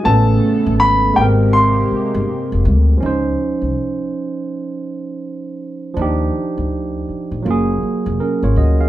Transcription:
0.04 A1 C#3 A3 B3 C#4 A4 A5
0.08 A4
0.66 G#1
0.80 B5
1.14 C3 G#3 A#3 G4 G5
1.18 G#1 G4 A#4
1.22 C4
1.53 C6
1.91 muted upright bass stroke
2.14 G1
2.52 F1
2.65 D2
2.97 F3 C#4
3.02 C#2 D#4 C5
3.62 C2
5.94 D#2 F3 D4
5.99 D#4 G4
6.58 D2
7.09 muted upright bass stroke
7.31 A#1
7.42 F#1 F#3 A#3
7.48 F4 G#4
7.83 muted upright bass stroke
8.06 F1
8.20 C#4 A#4
8.42 G#1 F4 C#5
8.56 D2 F#4 D#5
8.81 G#4 F5

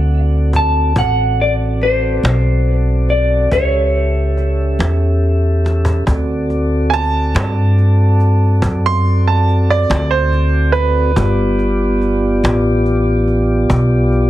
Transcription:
Already playing: D2 C4 F#4 A4 D5 F#5
0.53 A5, cajon bass
0.96 A1 C4 F#4 A4 D5 F#5, cajon bass
1.41 D5
1.81 C5, cajon slap
2.23 B1, cajon slap
3.09 D5, cajon slap
3.51 C#2 C#4 G4 A4 C#5 E5, cajon bass, cajon slap
4.37 cajon slap
4.79 E2, cajon slap
5.65 cajon slap
5.85 cajon bass
6.06 D2 C4 F#4 A4 D5, cajon bass
6.50 cajon slap
6.90 G#5 A5, cajon slap
7.35 G2, cajon slap
7.78 cajon slap
8.20 cajon slap
8.62 F#2, cajon bass
8.86 C6
9.05 cajon slap
9.28 A5
9.48 cajon slap
9.70 D5
9.90 D2, cajon slap
10.11 C5
10.32 cajon slap
10.72 B4, cajon slap
11.16 G1 B3 F4 G4 D5, cajon bass
11.59 cajon slap
12.01 cajon slap
12.44 A1, cajon slap
12.86 cajon slap
13.28 cajon slap
13.70 B1, cajon bass
14.12 cajon slap

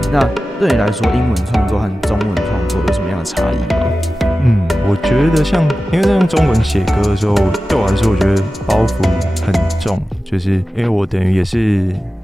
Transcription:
Already playing: G1 G3 B3 D4 B4
0.03 closed hi-hat
0.21 C#5, kick, cross-stick
0.37 cross-stick
0.70 G3 B3 D4 B4 D5, kick, cross-stick, closed hi-hat
0.88 cross-stick
1.03 D2 F#3 A3 D4 A4 F#5, kick
1.36 closed hi-hat
1.54 C#2 F#3 A3 D4 A4 F#5, kick
2.03 D2 F#3 A3 D4 A4 D5, kick, cross-stick, closed hi-hat
2.21 cross-stick
2.37 B1 F#3 B3 D4 B4 D5, kick
2.70 closed hi-hat
2.88 D5, kick, cross-stick
3.37 B1 F#3 B3 D4 B4 D5, closed hi-hat
3.70 E2 G3 B3 E4 B4 E5, kick
4.03 closed hi-hat
4.21 E2 G3 B3 E4 B4 E5, kick
4.70 A1 G3 B3 E4 B4 D5, cross-stick, closed hi-hat
5.03 G1 G3 B3 D4 B4 D5
5.37 closed hi-hat
5.54 D5, cross-stick
5.70 cross-stick
6.03 G3 B3 D4 B4, kick, closed hi-hat
6.21 cross-stick
6.37 D2 F#3 A3 D4 A4 F#5, kick, shaker
6.54 shaker
6.70 closed hi-hat, shaker
6.88 C#2 F#3 A3 D4 A4 F#5, kick, shaker
7.04 shaker
7.21 shaker
7.37 D2 F#3 A3 D4 A4 D5, kick, cross-stick, closed hi-hat, shaker
7.54 cross-stick, shaker
7.70 B1 F#3 B3 D4 B4 D5, kick, shaker
7.88 shaker
8.03 closed hi-hat, shaker
8.21 D5, kick, cross-stick, shaker
8.37 shaker
8.55 shaker
8.70 B1 F#3 B3 D4 B4 D5, closed hi-hat, shaker
8.88 shaker
9.03 E2 G3 B3 E4 B4 E5, kick, shaker
9.21 shaker
9.37 closed hi-hat, shaker
9.54 E2 G3 B3 E4 B4 E5, kick, shaker
9.70 shaker
9.88 shaker

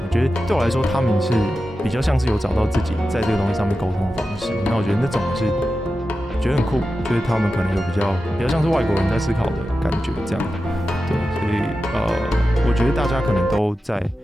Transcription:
Already playing: F3 A#3 C#4 F4 D#5
0.11 F2 F3 F4 F5
0.35 C#5, muted steel-string acoustic guitar stroke, high bongo
0.59 A#3 C#4 F4 A#4 C5, high bongo
0.83 F#2 F3 A#3 C#4 F4, high bongo, low bongo
1.07 F#3 A#3 C#4 F4 F#4 F#5, high bongo
1.31 C#3 A#3 C#4 F#4 A#4 F#5, high bongo
1.56 A#4
1.79 A#3 C#4 F#4 A#4 C#5, high bongo
2.02 C#2 F#4 F#5, high bongo
2.27 muted steel-string acoustic guitar stroke, high bongo
2.50 C#2 F3 A#3 C#4 F#4 A#4 C#5, high bongo
2.74 D#2 F3 A#3 C#4 F#4, high bongo, low bongo
2.98 F3 F#3 A#3 C#4 F#4 F#5, high bongo
3.22 D#3 F#3 A#3 F4 F5, high bongo
3.46 A#3 A#4 D#5, high bongo
3.70 D#3 F#3 A#3 F4, high bongo
3.94 A#1 F#3 F#5
4.18 D#5, muted steel-string acoustic guitar stroke, high bongo
4.35 D#5
4.42 F#3 A#3 F4 A#4 C#5 D#5, high bongo
4.65 F1 D#3 F#3 A#3 F4, high bongo, low bongo
4.89 F3 F#3 A#3 F4 F5, high bongo
5.13 C3 F3 A3 C4 F4 C5 F5, high bongo
5.37 C5
5.61 F3 A3 C4 F4 A4 C5, high bongo
5.85 C2 F3 F4 F5, high bongo
6.09 muted steel-string acoustic guitar stroke, high bongo
6.33 C2 F3 A3 C4 F4 A4 C5, high bongo
6.57 A#1 F3 A3 C4 F4, high bongo, low bongo
6.81 F3 A3 C4 F4 F5, high bongo
7.05 F3 G#3 C#4 F4 C#5, high bongo
7.28 G#3 F4 G#4 A#4 C#5, high bongo
7.53 F3 G#3 C#4 F4, high bongo
7.76 F2 F3 F4 G#4 F5
8.01 muted steel-string acoustic guitar stroke, high bongo
8.24 G#3 C#4 F4 G#4 A#4, high bongo
8.48 C2 F3 G#3 C#4 F4, high bongo, low bongo
8.72 E3 G#3 C#4 E4 F4 A#4 E5 G5, high bongo
8.97 C3 E3 A#3 C4 E4 E5, high bongo
9.45 E3 G3 A#3 C4 E4 G4 A#4, high bongo
9.68 C2 E3 E4 E5, high bongo
9.92 muted steel-string acoustic guitar stroke, high bongo
10.16 E2 E3 G3 A#3 C4 E4 G4 A#4, high bongo
10.40 F2 E3 A#3 C4 E4, high bongo, low bongo
10.64 E3 F3 A#3 C4 E4 F4 F5, high bongo
10.88 C3 D#3 A3 C4 F4 A4 D#5, high bongo
11.12 A3 A4 C5, high bongo
11.36 D#3 A3 C4 F4, high bongo
11.59 C2 F3 F4 F5
11.84 F4 C#5, muted steel-string acoustic guitar stroke, high bongo
12.07 D#3 A3 C4 D#4 F4 A4 C5, high bongo
12.31 A#1 D#3 A3 C4 F4 A4, high bongo, low bongo
12.55 D#3 F3 A3 C4 C#4 F4 A#4 F5, high bongo
12.79 F3 A#3 C#4 F4 C5 F5, high bongo
13.04 F4 C5
13.27 A#3 C#4 F4 A#4 C5, high bongo
13.51 C#2 F3 C#4 F4 A#4 F5, high bongo

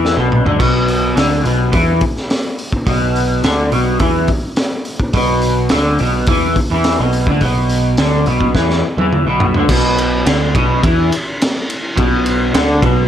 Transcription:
Already playing: E2 E3
0.05 snare
0.17 B1 B2
0.32 mid tom
0.45 D2 D3, floor tom
0.59 B1 B2, kick, crash
0.88 open hi-hat
1.16 D2 D3, snare, open hi-hat
1.44 B1 B2, open hi-hat
1.72 E2 E3, kick, open hi-hat
2.01 kick, open hi-hat
2.17 snare
2.30 snare, open hi-hat
2.59 open hi-hat
2.72 kick
2.86 B1 B2, kick, open hi-hat
3.16 open hi-hat
3.43 D2 D3, snare, open hi-hat
3.72 B1 B2, open hi-hat
3.99 E2 E3, kick, open hi-hat
4.28 kick, open hi-hat
4.56 snare, open hi-hat
4.85 open hi-hat
5.00 kick
5.13 B1 B2, kick, open hi-hat
5.42 open hi-hat
5.69 D2 D3, snare, open hi-hat
5.99 B1 B2, open hi-hat
6.27 E2 E3, kick, open hi-hat
6.56 kick, open hi-hat
6.70 E2 E3
6.84 snare, open hi-hat
6.99 B1 B2
7.13 open hi-hat
7.26 D2 D3, kick
7.41 B1 B2, kick, open hi-hat
7.69 open hi-hat
7.97 D2 D3, snare, open hi-hat
8.26 B1 B2, open hi-hat
8.41 kick
8.54 E2 E3, kick, snare
8.70 snare
8.97 E2 E3, high tom
9.13 mid tom
9.25 B1 B2
9.40 floor tom
9.54 D2 D3, floor tom
9.69 B1 B2, kick, crash
9.98 ride
10.26 D2 D3, snare, ride
10.55 B1 B2, kick, ride
10.83 E2 E3, kick, ride
11.12 ride
11.41 snare, ride
11.70 ride
11.96 B1 B2, kick, ride
12.26 ride
12.54 D2 D3, snare, ride
12.82 B1 B2, kick, ride

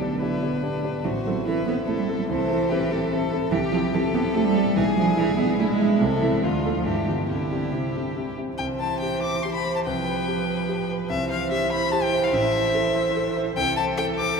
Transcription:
Already playing: B1 D3 D4
0.00 B3 G4 A4 D5
0.22 B3 E4 G4 B4 D5
0.42 B3 G4 D5
0.63 B3 D4 G4 D5
0.84 B3 G4 D5
1.04 A1 E3 F#4 C5
1.25 F#3 C4 E4 A4
1.46 E3 C4 E4 A4 B4
1.66 B3 C4 E4 A4
1.87 A3 C4 E4 A4
1.98 G3
2.08 C4 E4 A4
2.18 F#3
2.27 C2 E3 A4 C5
2.50 C4 E4 A4
2.69 C4 E4 G4 A4 B4
2.91 C4 E4 A4
3.10 C4 E4 A4
3.32 C4 E4 A4
3.51 C2 E3 G4
3.71 F3 C4 E4 G4
3.93 E3 C4 E4 G4 A4
4.13 B3 C4 E4 G4
4.34 A3 C4 E4 G4 A4
4.45 G3
4.56 C4 E4 G4
4.76 B1 E3 G#4
4.96 F3 D4 E4 G#4
5.17 E3 D4 E4 G#4
5.37 B3 D4 E4 G#4
5.59 A3 D4 E4 G#4
5.69 G#3
5.81 D4 E4 G#4
6.01 C2 C3 A4
6.22 E3 C4 E4 A4
6.43 D2 D3 F4
6.65 A3 F4 A4
6.76 F3
6.85 G2 E3 D4 G4
7.07 D3 B3 F4 G4
7.29 C2 D3 E4 G4
7.51 C4 E4 G4
7.72 C3 C4 E4 G4
7.96 C4 E4 G4
8.17 C4 E4 G4
8.38 C4 E4 G4
8.58 C2 E3 C5 G5
8.80 C5 A5
9.00 G4 G5
9.22 C5 D6
9.43 G4 C6
9.54 B5
9.65 C5
9.76 A5
9.85 C2 F3 B4 G5
10.08 B4
10.28 G4
10.48 B4
10.69 G4
10.90 B4
11.10 C2 E3 C5 E5
11.30 C5 F5
11.51 G4 E5
11.72 C5 B5
11.92 G4 A5
12.03 G5
12.13 C5
12.23 F5
12.33 A1 E5
12.54 C5
12.75 A4
12.96 C5
13.17 A4
13.37 C5
13.57 C2 E3 A4 G5
13.77 C5 A5
13.97 A4 G5
14.18 C5 D6

